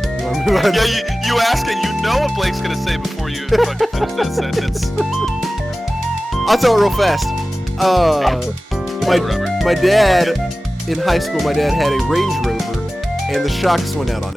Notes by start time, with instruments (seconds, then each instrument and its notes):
0.04 fingered electric bass C2, tine electric piano G3 C4 F4 A#4, flute D#5, kick, hi-hat pedal, ride
0.19 flute F5, snare, ride
0.34 flute G5, hi-hat pedal
0.48 fingered electric bass C2, flute E5, kick, ride
0.63 flute F5, muted fingered electric bass stroke, snare, hi-hat pedal, ride
0.78 fingered electric bass C2, flute A#4, kick, ride
0.93 flute D5, hi-hat pedal
1.08 fingered electric bass A#1, flute G5, kick, ride
1.23 flute A5, hi-hat pedal, ride
1.39 ride
1.53 fingered electric bass C2, tine electric piano G3 C4 F4 A#4, kick, hi-hat pedal
1.68 ride
1.83 fingered electric bass D#2, snare, hi-hat pedal, ride
1.99 ride
2.13 fingered electric bass C2, kick, hi-hat pedal
2.28 ride
2.44 fingered electric bass C2, tine electric piano G3 C4 F4 A4, kick, hi-hat pedal, ride
2.59 ride
2.74 hi-hat pedal
2.89 fingered electric bass C2, kick, ride
3.05 snare, hi-hat pedal, ride
3.19 fingered electric bass C2, kick, ride
3.34 hi-hat pedal
3.49 fingered electric bass A#1, kick, ride
3.64 hi-hat pedal, ride
3.79 ride
3.93 fingered electric bass C2, tine electric piano G3 C4 F4 A#4 D#5, kick, hi-hat pedal
4.08 tine electric piano F5, ride
4.23 fingered electric bass D#2, tine electric piano G5, hi-hat pedal, high tom
4.53 fingered electric bass A1, snare, hi-hat pedal
4.68 kick
4.82 fingered electric bass G1, tine electric piano G3 C4 F4 A#4, kick, hi-hat pedal, ride
4.98 flute A5, ride
5.13 flute C6, hi-hat pedal
5.28 fingered electric bass G1, flute A5, kick, ride
5.43 flute A#5, snare, hi-hat pedal, ride
5.58 fingered electric bass G1, flute D5, kick, ride
5.73 flute F5, hi-hat pedal
5.88 fingered electric bass F1, flute A5, kick, ride
6.03 flute A#5, hi-hat pedal, ride
6.14 flute A5, ride
6.23 flute A#5
6.32 fingered electric bass G1, tine electric piano G3 C4 F4 A#4, flute C6, kick, hi-hat pedal
6.48 flute G5, snare, ride
6.61 fingered electric bass A#1, flute F5, snare, hi-hat pedal, ride
6.78 flute A5, ride
6.92 fingered electric bass G1, flute C6, kick, snare, hi-hat pedal
7.08 flute A#5, ride
7.21 fingered electric bass G1, tine electric piano G3 C4 F4 A#4, flute A5, kick, hi-hat pedal, ride
7.37 snare, ride
7.52 hi-hat pedal
7.67 fingered electric bass G1, kick, ride
7.81 snare, hi-hat pedal, ride
7.96 fingered electric bass G1, kick, ride
8.12 hi-hat pedal
8.26 fingered electric bass F1, kick, ride
8.42 hi-hat pedal, ride
8.57 ride
8.71 fingered electric bass G1, tine electric piano G3 C4 F4 G4, kick, hi-hat pedal
8.86 muted fingered electric bass stroke, snare, ride
9.01 fingered electric bass A#1, flute F5, snare, hi-hat pedal, ride
9.17 flute A4, ride
9.30 fingered electric bass G2, flute D5, kick, hi-hat pedal
9.46 flute F5, ride
9.61 fingered electric bass C2, tine electric piano G3 C4 F4 A#4, flute D#5, kick, hi-hat pedal, ride
9.76 flute D5, snare, ride
9.91 flute F5, hi-hat pedal
10.05 fingered electric bass C2, flute D#5, kick, ride
10.20 flute D5, snare, hi-hat pedal, ride
10.35 fingered electric bass C2, flute F5, kick, ride
10.50 hi-hat pedal
10.65 fingered electric bass A#1, kick, ride
10.80 hi-hat pedal, ride
10.95 flute C5, ride
11.09 fingered electric bass C2, tine electric piano G3 C4 F4 A4, flute D5, kick, hi-hat pedal
11.25 flute E5, ride
11.39 fingered electric bass D#2, flute F5, snare, hi-hat pedal, ride
11.54 flute G5, ride
11.69 flute A5, kick, hi-hat pedal
11.84 flute C6, ride
11.99 fingered electric bass G1, tine electric piano G3 C4 F4 A#4, flute A#5, kick, hi-hat pedal, ride
12.14 flute C6, snare, ride
12.29 flute A5, hi-hat pedal
12.44 fingered electric bass G1, flute G5, kick, ride
12.59 flute F5, snare, hi-hat pedal, ride
12.74 fingered electric bass G1, flute A4, kick, ride
12.88 flute D5, hi-hat pedal
13.03 fingered electric bass F1, flute F5, kick, ride
13.19 flute G5, hi-hat pedal, ride
13.34 flute C5, ride
13.48 fingered electric bass A1, tine electric piano G3 C4 F4 A#4, kick, hi-hat pedal
13.63 ride
13.77 fingered electric bass G1, snare, hi-hat pedal, ride
13.93 ride
14.07 fingered electric bass F1, kick, snare, hi-hat pedal
14.23 ride